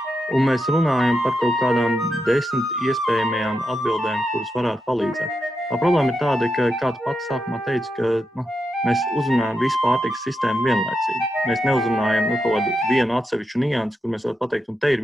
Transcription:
0.05 D#5
0.31 A#5
0.45 D6
0.59 D#6
0.85 D6
0.99 A#5
1.12 C6
1.40 A#5
1.68 A#4
1.97 D#6
2.11 G6
2.24 F6
2.50 D#6
2.77 D6
3.04 C6
3.18 A#5
3.30 C5
3.57 D6
3.85 C6
3.98 A5
4.13 A#5
4.27 A5
4.97 D#4
5.13 D#5
5.27 F5
5.41 D#5
5.55 F5
5.83 G5
5.97 F5
6.12 F#5
6.26 A5
6.70 G5
6.99 A#4
7.29 G4
8.45 F5
8.73 G5
9.02 A5
9.29 A#5
9.56 C6
10.09 D6
10.37 C6
10.66 A#5
10.93 A5
11.19 G5
11.33 D#5
11.46 F#5
11.74 G4
12.02 D#5
12.28 F5
12.55 G5
12.82 A5

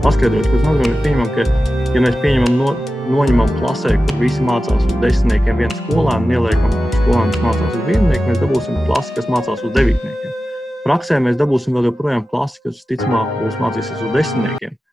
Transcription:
Already playing: A5 C6
0.01 G#1 G#2 C3 G3 A#3 G4 A#4, kick, closed hi-hat
0.05 C4 G4
0.23 closed hi-hat
0.44 kick, closed hi-hat
0.64 A#1, closed hi-hat
0.84 G#1, finger snap, closed hi-hat
1.04 closed hi-hat
1.25 C5, closed hi-hat
1.45 C2, kick, closed hi-hat
1.66 closed hi-hat
1.86 closed hi-hat
2.06 G#1, closed hi-hat
2.26 G#1
2.46 finger snap, closed hi-hat
2.67 closed hi-hat
2.87 A4, closed hi-hat
3.25 D#2 F3 G3 A#3 D4 D#4 F4, kick, closed hi-hat
3.30 F4 F#4
3.38 G4
3.48 closed hi-hat
3.68 closed hi-hat
3.88 D#2 G4, kick, closed hi-hat
4.08 D2, finger snap, closed hi-hat
4.28 closed hi-hat
4.49 closed hi-hat
4.69 C2, kick, closed hi-hat
4.89 closed hi-hat
5.10 kick, closed hi-hat
5.30 D2, kick, closed hi-hat
5.51 D2
5.70 finger snap, closed hi-hat
5.91 A#1, closed hi-hat
6.11 F2, closed hi-hat
6.49 E2 F#3 G#3 B3 D#4 E4 F#4 B4, kick, closed hi-hat
6.54 F#4 G#4
6.72 closed hi-hat
6.92 B5, kick, closed hi-hat
7.13 F#2, closed hi-hat
7.32 D#2, finger snap, closed hi-hat
7.53 closed hi-hat
7.73 C#5, closed hi-hat
7.94 F#2, kick, closed hi-hat
8.14 closed hi-hat
8.35 closed hi-hat
8.49 D5
8.55 D#2 D#5, closed hi-hat
8.75 D#2
8.95 finger snap, closed hi-hat
9.16 closed hi-hat
9.36 C#5, closed hi-hat
9.57 C5
9.76 kick, snare
12.98 G#2 C3 G#3 A#3 C4 G5
13.03 G#4 G5
13.11 A#4
14.24 G#4

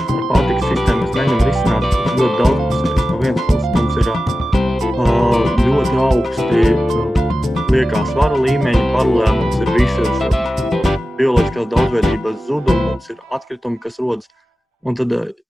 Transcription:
Already playing: C4 E4 C5
0.08 B3 E4 G4 C6, low conga, maracas
0.22 C6
0.34 B1 F3 B3 D4 F4 G4 B4 F5, kick, snare, low agogo, maracas
0.49 G5
0.61 B3 D4 A4 C5 D6, snare, low conga, maracas
0.75 G4 B4 D6, snare
0.87 D6, kick, snare, low conga, low agogo, maracas
1.02 high conga
1.12 D4 B4 D5 D6, snare, low conga, maracas
1.18 B3
1.27 B5, snare, low agogo
1.39 B1 F5, kick, maracas
1.55 G5
1.65 B1 D4 D6, snare, high conga, low agogo, maracas
1.69 B3
1.80 B4 D5 D6, snare
1.91 D6, kick, maracas
2.05 D6, snare, high conga, low agogo
2.17 B3 D4 A4 C5 D6, low conga, maracas
2.34 D6
2.43 D2 F3 A3 C4 D4 D5, kick, snare, low agogo, maracas
2.59 F5
2.70 A3 C4 D6, snare, low conga, maracas
2.84 D6, snare
2.96 D6, kick, snare, low conga, low agogo, maracas
3.09 high conga
3.22 C4, snare, low conga, maracas
3.26 A3
3.36 C6, snare, low agogo
3.49 D2 D5, kick, maracas
3.64 F5
3.73 D2 C4 D6, snare, high conga, low agogo, maracas
3.78 A3
3.89 D6, snare
4.01 D6, kick, snare, maracas
4.15 D6, high conga, low agogo
4.26 A3 C4 D6, mid tom, low conga, maracas
4.40 D6, floor tom
4.52 C2 G3 B3 C4 E4 G4 C5, kick, cross-stick, low agogo, maracas
4.69 C5
4.79 B3 E4 F4 G4 A4 B5, closed hi-hat, maracas
4.94 C5
5.05 C2 G4 B4 E5, kick, cross-stick, low agogo, maracas
5.19 B5, high conga
5.31 E4 G4 B4 D5, closed hi-hat, low conga, maracas
5.35 B3
5.45 C6, cross-stick, high conga, low agogo, maracas
5.58 C2 G4 C5, kick, maracas
5.72 E5
5.84 G4 B5, muted nylon-string guitar stroke, cross-stick, closed hi-hat, high conga, low agogo, maracas
5.88 B3
5.98 C5, maracas
6.11 E5, kick, maracas
6.25 cross-stick, low agogo
6.37 B3 E4 G4 B4 E5, closed hi-hat, low conga, maracas
6.51 F4 A4 C5, high conga, maracas
6.62 D2 F3 D4 F4 A4 C5 D5, muted nylon-string guitar stroke, kick, cross-stick, low agogo, maracas
6.77 D5
6.89 C4 D4 A4 C6, closed hi-hat, maracas
7.15 D2 F5, kick, cross-stick, low agogo, maracas
7.30 C6, high conga
7.42 C4 D4 A4, closed hi-hat, low conga, maracas
7.56 D6, cross-stick, high conga, low agogo, maracas
7.68 D2, kick, maracas
7.83 D5
7.94 C4 A4 C6, cross-stick, closed hi-hat, high conga, low agogo, maracas
8.08 D5, maracas
8.21 F5, kick, maracas
8.35 cross-stick, low agogo
8.47 C4 D4 F5, closed hi-hat, low conga, maracas
8.61 D5, high conga, maracas
8.73 C2 B3 C4 E4 G4 C5, kick, cross-stick, low agogo, maracas
8.89 C5
9.00 E4 F4 G4 A4, closed hi-hat, maracas
9.15 C5
9.26 C2 G4 B4 E5, kick, cross-stick, low agogo, maracas
9.41 B5, high conga
9.52 G4, closed hi-hat, low conga, maracas
9.57 E4
9.66 A4 C5 C6, cross-stick, high conga, low agogo, maracas
9.78 C2 B4 D5, kick, maracas
9.95 C5
10.04 G4 B5, cross-stick, closed hi-hat, low agogo, maracas
10.09 E4
10.20 C5 E5, maracas
10.31 C5 E5, kick, maracas
10.44 cross-stick, low agogo
10.57 G4 E5, closed hi-hat, low conga, maracas
10.61 E4
10.71 G4 B4 C5, high conga, maracas
10.83 G1 B3 D4 F4 G4 B4 D5 F5 G5, kick, snare, high conga, low agogo, maracas
11.36 G1 D4 F4 G4 B4 D5 F5 G5, kick, snare, high conga, low agogo, maracas
11.76 G1 D4 F4 G4 B4 D5 F5 G5, kick, snare, high conga, low agogo, maracas
12.03 G1 D4 F4 G4 B4 D5 F5 G5, kick, snare, high conga, low agogo, maracas
12.68 C2 E3 B3 C4 E4 G4 B4 C5 E5 B5, muted clean electric guitar stroke, kick, crash, high conga, low agogo, maracas

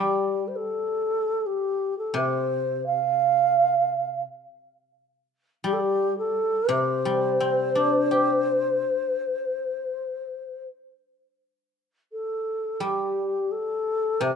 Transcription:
Already playing: G3
0.02 G4
0.47 C5
0.55 A4
1.46 G4
1.98 A4
2.14 C3 C5
2.86 F5
5.64 G3 G4
5.72 A4
5.79 G4
6.18 A4
6.69 C3 C5
7.05 G3
7.40 C4
7.75 D4
8.11 G4
12.12 A4
12.80 G3 G4
13.51 A4
14.20 C3 C5

